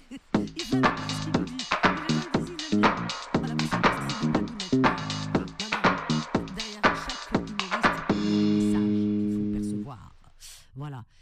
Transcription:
0.34 G#2, kick, closed hi-hat, shaker
0.47 closed hi-hat
0.59 open hi-hat, shaker
0.72 C3, closed hi-hat, shaker
0.84 kick, clap, closed hi-hat, shaker
0.97 G#1, open hi-hat
1.09 open hi-hat, shaker
1.22 closed hi-hat, shaker
1.34 F#2, kick, closed hi-hat, shaker
1.47 closed hi-hat, shaker
1.59 open hi-hat, shaker
1.72 finger snap, muted fingered electric bass stroke, clap, closed hi-hat, shaker
1.84 F#2, kick, clap, closed hi-hat, shaker
1.97 closed hi-hat
2.09 D#2, open hi-hat, shaker
2.22 closed hi-hat, shaker
2.34 D#2, kick, closed hi-hat, shaker
2.47 closed hi-hat
2.59 open hi-hat, shaker
2.72 G#2, closed hi-hat, shaker
2.84 kick, clap, closed hi-hat, shaker
2.97 A#1, closed hi-hat
3.10 open hi-hat, shaker
3.22 closed hi-hat, shaker
3.34 D#2, kick, closed hi-hat, shaker
3.47 closed hi-hat, shaker
3.59 finger snap, open hi-hat, shaker
3.72 A#1, clap, closed hi-hat, shaker
3.85 A#1, kick, clap, closed hi-hat, shaker
3.97 C#2, closed hi-hat
4.09 muted fingered electric bass stroke, open hi-hat, shaker
4.22 D#2, closed hi-hat, shaker
4.34 G#2, kick, closed hi-hat, shaker
4.48 closed hi-hat
4.60 open hi-hat, shaker
4.72 C3, closed hi-hat, shaker
4.85 kick, clap, closed hi-hat, shaker
4.97 G#1, open hi-hat
5.10 open hi-hat, shaker
5.23 closed hi-hat, shaker
5.35 F#2, kick, closed hi-hat, shaker
5.48 closed hi-hat, shaker
5.60 open hi-hat, shaker
5.72 finger snap, muted fingered electric bass stroke, clap, closed hi-hat, shaker
5.85 F#2, kick, clap, closed hi-hat, shaker
5.98 closed hi-hat
6.09 D#2, open hi-hat, shaker
6.23 closed hi-hat, shaker
6.35 kick, closed hi-hat, shaker
6.48 closed hi-hat
6.60 open hi-hat, shaker
6.72 closed hi-hat, shaker
6.85 kick, clap, closed hi-hat, shaker
6.97 closed hi-hat
7.09 open hi-hat, shaker
7.22 closed hi-hat, shaker
7.35 kick, closed hi-hat, shaker
7.47 closed hi-hat, shaker
7.59 finger snap, open hi-hat, shaker
7.72 clap, closed hi-hat, shaker
7.84 kick, clap, closed hi-hat, shaker
7.97 closed hi-hat
8.09 G#2, kick, crash

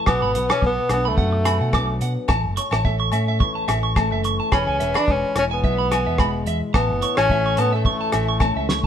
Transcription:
0.06 B1 B2 B3 F#4 D6, kick, cross-stick, low agogo
0.22 G#1 B5
0.35 B1 B4 F#5, closed hi-hat
0.50 C#4 D6, cross-stick, low agogo
0.62 B1 B3, kick
0.89 B1 B3 D4, cross-stick, closed hi-hat, low agogo
1.05 A3 B5
1.18 F#2 F#3 F#4 F#5, kick
1.32 muted clean electric guitar stroke
1.45 B5, cross-stick, closed hi-hat, low agogo
1.61 B2 F#5
1.73 B1 B3 D4 D6, kick, cross-stick, low agogo
2.01 B2 F#5, closed hi-hat
2.28 A1 A2 A5, muted nylon-string guitar stroke, kick, cross-stick, low agogo
2.44 F#1
2.57 C#5 C#6, closed hi-hat
2.71 A1 A5, cross-stick, low agogo
2.85 A3 E5, kick
3.00 C#6
3.12 A2 C#4 E5, closed hi-hat, low agogo
3.28 E5
3.40 E3 C#6, muted nylon-string guitar stroke, kick
3.55 A5
3.68 A1 E5, cross-stick, closed hi-hat, low agogo
3.83 C#6
3.96 A3 C#4 A5, kick, cross-stick, low agogo
4.12 F#1 E5
4.24 C#6, closed hi-hat
4.40 A5
4.52 E1 E3 C#4 G#4 B5, kick, cross-stick, low agogo
4.67 C#2 G#5
4.80 E1 B4 E5, closed hi-hat
4.94 D4 B5, cross-stick, low agogo
5.07 E1 G#3, kick
5.11 C#4
5.36 E1 C#4 E4, cross-stick, closed hi-hat, low agogo
5.51 B3 G#5
5.63 B1 B2 E5, muted nylon-string guitar stroke, kick
5.78 B5
5.92 G#5, cross-stick, closed hi-hat, low agogo
6.07 E2 E5
6.18 E1 G#3 E4 B5, kick, cross-stick, low agogo
6.46 E2 E5, closed hi-hat
6.74 A1 A2 B3 E4 A5, kick, cross-stick, low agogo
6.90 F#1
7.02 C#5 C#6, closed hi-hat
7.17 A1 C#4 A5, cross-stick, low agogo
7.30 A3 E5, kick
7.46 C#6
7.57 A2 B3 C#4 A5, closed hi-hat, low agogo
7.73 A3 E5
7.85 E3 E4 C#6, kick
8.01 A5
8.12 A1 E5, cross-stick, closed hi-hat, low agogo
8.28 C#6
8.40 A3 C#4 A5, kick, cross-stick, low agogo
8.56 C#2 E5
8.69 C#6, snare

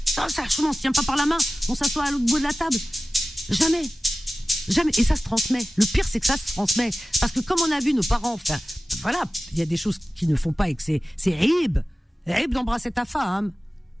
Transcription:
0.07 shaker
0.29 shaker
0.51 shaker
0.72 shaker
0.95 shaker
1.17 shaker
1.39 shaker
1.62 shaker
1.84 shaker
2.06 shaker
2.28 shaker
2.50 shaker
2.72 shaker
2.93 shaker
3.15 shaker
3.37 shaker
3.61 shaker
3.83 shaker
4.05 shaker
4.27 shaker
4.49 shaker
4.71 shaker
4.93 shaker
5.15 shaker
5.37 shaker
5.59 shaker
5.81 shaker
6.03 shaker
6.25 shaker
6.47 shaker
6.68 shaker
6.92 shaker
7.14 shaker
7.36 shaker
7.58 shaker
7.80 shaker
8.02 shaker
8.24 shaker
8.46 shaker
8.68 shaker
8.90 shaker
9.12 shaker
9.35 shaker
9.56 shaker
9.79 shaker
10.01 shaker
10.22 shaker
10.44 shaker
10.66 shaker
10.89 shaker

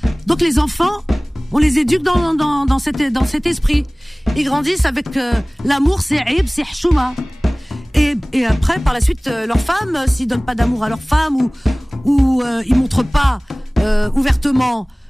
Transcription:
0.03 kick, snare, high conga
0.19 closed hi-hat
0.30 closed hi-hat, high conga
0.45 closed hi-hat
0.57 kick, closed hi-hat
0.72 closed hi-hat
0.82 closed hi-hat, muted conga
0.98 closed hi-hat
1.09 kick, snare, high conga
1.25 closed hi-hat
1.35 open hi-hat, low conga
1.51 closed hi-hat
1.62 kick, closed hi-hat, muted conga
1.77 closed hi-hat
1.88 closed hi-hat, muted conga, low conga
2.04 closed hi-hat
2.14 kick, snare, high conga
2.30 closed hi-hat
2.41 snare, closed hi-hat, high conga
2.56 closed hi-hat
2.68 kick, closed hi-hat
2.83 closed hi-hat
2.93 closed hi-hat, muted conga
3.09 closed hi-hat
3.20 kick, snare, high conga
3.35 closed hi-hat
3.47 open hi-hat, low conga
3.62 closed hi-hat
3.73 kick, closed hi-hat, muted conga
3.89 closed hi-hat
4.01 closed hi-hat
4.16 closed hi-hat
4.26 kick, snare, high conga
4.42 closed hi-hat
4.53 snare, closed hi-hat, high conga
4.68 closed hi-hat
4.79 kick, closed hi-hat
4.95 closed hi-hat
5.05 closed hi-hat, muted conga
5.21 closed hi-hat
5.32 kick, snare, high conga
5.47 closed hi-hat
5.59 open hi-hat, low conga
5.74 closed hi-hat
5.86 kick, closed hi-hat, muted conga
6.01 closed hi-hat
6.12 closed hi-hat, low conga
6.27 closed hi-hat
6.38 kick, crash
6.91 kick, crash
7.07 closed hi-hat
7.17 closed hi-hat, muted conga
7.33 closed hi-hat
7.44 kick, snare, high conga
7.59 closed hi-hat
7.70 closed hi-hat, low conga
7.85 closed hi-hat
7.96 kick, closed hi-hat, muted conga
8.11 closed hi-hat
8.23 closed hi-hat, muted conga
8.39 closed hi-hat
8.49 kick, snare, high conga
8.65 closed hi-hat
8.76 snare, open hi-hat, high conga
8.90 closed hi-hat
9.02 kick, closed hi-hat
9.18 closed hi-hat
9.28 closed hi-hat, muted conga
9.43 closed hi-hat
9.55 kick, snare, high conga
9.70 closed hi-hat
9.81 closed hi-hat, low conga
9.96 closed hi-hat
10.07 kick, closed hi-hat, muted conga
10.22 closed hi-hat
10.34 closed hi-hat, muted conga, low conga
10.49 closed hi-hat
10.60 kick, snare, high conga
10.75 closed hi-hat
10.87 snare, open hi-hat, high conga
11.01 closed hi-hat
11.13 kick, closed hi-hat
11.28 closed hi-hat
11.38 closed hi-hat, muted conga
11.54 closed hi-hat
11.66 kick, snare, high conga
11.80 closed hi-hat
11.91 closed hi-hat, low conga
12.07 closed hi-hat
12.18 kick, closed hi-hat, muted conga
12.33 closed hi-hat
12.45 closed hi-hat, muted conga
12.60 closed hi-hat
12.71 kick, snare, high conga
12.87 closed hi-hat
12.97 snare, open hi-hat, high conga
13.12 closed hi-hat
13.24 kick, closed hi-hat
13.40 closed hi-hat
13.50 closed hi-hat, muted conga
13.66 closed hi-hat
13.76 kick, snare, high conga
13.92 closed hi-hat
14.03 closed hi-hat, low conga
14.18 closed hi-hat
14.29 kick, closed hi-hat, muted conga
14.44 closed hi-hat
14.55 closed hi-hat, muted conga, low conga

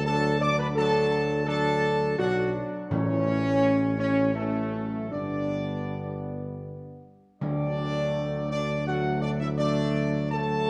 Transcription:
Already playing: D2
0.06 F#3 D4 A4 A5
0.41 D5 D6
0.59 B4 B5
0.76 F#3 D4 A4 A5
1.46 F#3 D4 A4 A5
2.18 B1 F#3 D4 F#4 F#5
2.89 A1 A2 E3 C#4 C#5
3.99 C#4 C#5
4.35 E3 A3 C#4 A4
4.74 F#3
5.12 G1 G3 B3 D4 D5
7.41 D2 D3 F#3 A3 D4 D5
8.50 D4 D5
8.87 F#3 A3 F#4 F#5
9.21 D4 D5
9.40 E4 E5
9.58 F#3 A3 D4 D5
10.31 F#3 A3 A4 A5

